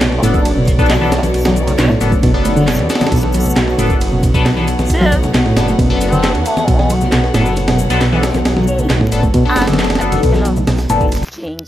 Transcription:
Already playing: synth stab B3 D4 A4, string section B3 F#4 A4 C#5 D5
0.01 detuned saw bass B1, reed electric piano B2, snare, clap, ride, shaker
0.12 snare
0.23 detuned saw bass F#1, reed electric piano A2, synth stab B3 D4 A4, ride, shaker
0.34 kick, shaker
0.45 ride, shaker
0.57 reed electric piano B2
0.68 kick, ride, shaker
0.79 detuned saw bass B1, synth stab B3 D4 A4, kick, shaker
0.90 reed electric piano B2, snare, clap, ride, shaker
1.01 reed electric piano E3, synth stab B3 D4 A4
1.12 snare, ride, shaker
1.23 detuned saw bass B1, ride, high conga, shaker
1.34 detuned saw bass B1, ride, shaker
1.45 reed electric piano F#3, snare, ride, high conga
1.56 ride, high conga, shaker
1.68 ride, low conga, shaker
1.79 detuned saw bass B1, reed electric piano B2, snare, clap, ride, shaker
1.90 reed electric piano A2, snare
2.01 detuned saw bass F#1, synth stab B3 D4 A4, snare, ride, shaker
2.12 reed electric piano A3, kick, shaker
2.23 detuned saw bass F#1, reed electric piano B2, kick, ride, shaker
2.34 synth stab B3 D4 A4
2.45 reed electric piano A3, ride, shaker
2.56 reed electric piano D3, shaker
2.67 reed electric piano B2, snare, clap, ride, shaker
2.79 detuned saw bass E2, ride
2.90 synth stab B3 D4 A4, snare, ride, shaker
2.95 snare, ride
3.01 snare, ride, high conga, low conga, shaker
3.07 snare, ride
3.12 detuned saw bass B1, reed electric piano B2, string section F#5, kick, ride, shaker
3.23 snare, high conga
3.34 reed electric piano F#3, ride, high conga, shaker
3.45 low conga, shaker
3.56 detuned saw bass B1, reed electric piano B2, snare, clap, ride, shaker
3.68 snare
3.78 detuned saw bass F#1, reed electric piano A2, synth stab B3 D4 A4, ride, shaker
3.90 kick, shaker
4.01 ride, shaker
4.12 reed electric piano B2
4.23 kick, ride, shaker
4.34 detuned saw bass B1, synth stab B3 D4 A4, kick, shaker
4.45 reed electric piano B2, snare, clap, ride, shaker
4.57 reed electric piano E3, synth stab B3 D4 A4
4.68 ride, shaker
4.79 detuned saw bass B1, snare, high conga, shaker
4.90 detuned saw bass B1, kick, ride, shaker
5.01 reed electric piano F#3, snare, high conga
5.12 kick, ride, high conga, shaker
5.23 snare, low conga, shaker
5.34 detuned saw bass B1, reed electric piano B2, snare, clap, ride, shaker
5.46 reed electric piano A2, snare
5.56 detuned saw bass F#1, synth stab B3 D4 A4, snare, ride, shaker
5.68 reed electric piano A3, snare, shaker
5.79 detuned saw bass F#1, reed electric piano B2, kick, ride, shaker
5.90 synth stab B3 D4 A4
6.01 ride, shaker
6.12 reed electric piano D3, shaker
6.23 snare, clap, ride, shaker
6.35 detuned saw bass E2, ride
6.46 ride, shaker
6.57 snare, high conga, shaker
6.68 detuned saw bass B1, reed electric piano B2, kick, ride, shaker
6.79 snare, high conga
6.90 reed electric piano F#3, ride, high conga, shaker
7.01 low conga, shaker
7.12 detuned saw bass B1, reed electric piano B2, snare, clap, ride, shaker
7.24 snare
7.34 detuned saw bass F#1, reed electric piano A2, synth stab B3 D4 A4, snare, ride, shaker
7.46 shaker
7.56 ride, shaker
7.68 reed electric piano B2, snare, ride
7.79 shaker
7.90 detuned saw bass B1, synth stab B3 D4 A4, ride, shaker
8.01 reed electric piano B2, snare, clap, ride, shaker
8.12 reed electric piano E3, synth stab B3 D4 A4
8.23 snare, ride, shaker
8.34 detuned saw bass B1, snare, high conga, shaker
8.45 detuned saw bass B1, snare, ride, shaker
8.57 reed electric piano F#3, snare, high conga
8.67 high conga, shaker
8.79 low conga, shaker
8.89 detuned saw bass B1, reed electric piano B2, snare, clap, ride, shaker
9.01 reed electric piano A2, snare
9.12 detuned saw bass F#1, synth stab B3 D4 A4, ride, shaker
9.23 reed electric piano A3, kick, shaker
9.34 reed electric piano B2, kick, ride, shaker
9.45 synth stab B3 D4 A4
9.56 detuned saw bass F#1, snare, ride, shaker
9.62 snare, ride
9.67 detuned saw bass F#1, reed electric piano D3, snare, ride, shaker
9.73 snare, ride
9.79 snare, clap, ride, shaker
9.84 snare, ride
9.90 snare, ride, high conga
9.95 snare, ride
10.01 detuned saw bass F#1, synth stab B3 D4 A4, ride, shaker
10.12 ride, high conga, low conga, shaker
10.23 detuned saw bass B1, reed electric piano B2, kick, ride, shaker
10.34 snare, high conga, shaker
10.45 reed electric piano F#3, ride, high conga, shaker
10.56 low conga, shaker
10.67 detuned saw bass B1, reed electric piano B2, snare, ride, shaker
10.79 snare, shaker
10.90 detuned saw bass F#1, reed electric piano A2, synth stab B3 D4 A4, ride, shaker
11.01 kick, shaker
11.12 ride, shaker

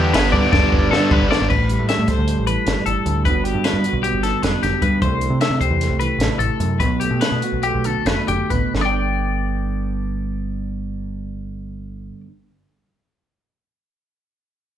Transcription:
Already playing: picked electric bass E2, overdriven electric guitar G2 D3 G3 B3 D4, clean electric guitar G4
0.13 picked electric bass G1, overdriven electric guitar D3 G3 B3 D4, clean electric guitar B4, snare, ride
0.32 picked electric bass G2, overdriven electric guitar G3 B3 D4, clean electric guitar D5, kick
0.52 picked electric bass F#1, overdriven electric guitar G2 D3 G3 B3 D4, clean electric guitar D5, kick, snare
0.72 picked electric bass F#1, kick
0.91 picked electric bass G2, overdriven electric guitar D3 G3 B3 D4, clean electric guitar A4, snare
1.11 overdriven electric guitar G3 B3 D4, clean electric guitar B4, kick
1.21 picked electric bass G1
1.30 overdriven electric guitar G2 D3 G3 B3 D4, clean electric guitar D5, snare
1.41 picked electric bass G#1
1.49 picked electric bass A1, clean electric guitar A2 B4, kick, crash
1.69 clean electric guitar G3, closed hi-hat
1.79 picked electric bass A2
1.89 clean electric guitar E5, snare, closed hi-hat
1.99 picked electric bass A2
2.08 clean electric guitar A4 C5, kick, snare, closed hi-hat
2.18 picked electric bass D2
2.28 clean electric guitar G3, closed hi-hat
2.38 picked electric bass A1
2.47 clean electric guitar E3 B4, closed hi-hat
2.66 picked electric bass G1, clean electric guitar G3, snare, closed hi-hat
2.86 picked electric bass G1, clean electric guitar E3 A4, closed hi-hat
3.06 picked electric bass D2, clean electric guitar A2, closed hi-hat
3.25 picked electric bass G1, clean electric guitar G2 D3 B3 D4 F#4 B4, kick, closed hi-hat
3.44 clean electric guitar B3 G4, closed hi-hat
3.54 picked electric bass G2
3.64 clean electric guitar D4 B4, snare, closed hi-hat
3.73 picked electric bass G2
3.84 clean electric guitar F#4, closed hi-hat
3.93 picked electric bass B1
4.03 clean electric guitar B3 G4, closed hi-hat
4.13 picked electric bass G1
4.23 clean electric guitar D3 A4, snare, closed hi-hat
4.43 picked electric bass F#1, clean electric guitar B3 B4, snare, closed hi-hat
4.63 picked electric bass F#1, clean electric guitar D3 G4, snare, closed hi-hat
4.82 clean electric guitar G2 B4, picked electric bass G2, kick, closed hi-hat
5.02 picked electric bass C2, clean electric guitar C3 E3 A3 D4 E4 C5, kick, closed hi-hat
5.21 clean electric guitar A3, closed hi-hat
5.30 picked electric bass C3
5.41 clean electric guitar D4 E5, snare, closed hi-hat
5.50 picked electric bass C3
5.61 clean electric guitar G4 C5, kick, closed hi-hat
5.70 picked electric bass E2
5.81 clean electric guitar A3, snare, closed hi-hat
5.90 picked electric bass C2
6.00 clean electric guitar E3 B4, closed hi-hat
6.19 picked electric bass A1, clean electric guitar A3, snare, closed hi-hat
6.39 picked electric bass A1, clean electric guitar E3 A4, closed hi-hat
6.60 picked electric bass F#2, clean electric guitar C3, closed hi-hat
6.80 picked electric bass B1, clean electric guitar B2 B4, kick, closed hi-hat
7.00 clean electric guitar A3 G4, closed hi-hat
7.11 picked electric bass B2
7.21 clean electric guitar B3 B4, snare, closed hi-hat
7.32 picked electric bass B2
7.42 clean electric guitar F#4, closed hi-hat
7.53 picked electric bass B1
7.63 clean electric guitar A3 G4, closed hi-hat
7.74 picked electric bass B1
7.84 clean electric guitar D3 A4, closed hi-hat
8.06 picked electric bass F#1, clean electric guitar A3 B4, snare, closed hi-hat
8.28 picked electric bass F#1, clean electric guitar D3 G4, closed hi-hat
8.50 picked electric bass A1, clean electric guitar B2 B4, kick, closed hi-hat
8.74 picked electric bass G1, clean electric guitar G2 D3 B4, snare
8.78 clean electric guitar B3 D4 D5
8.85 clean electric guitar G5

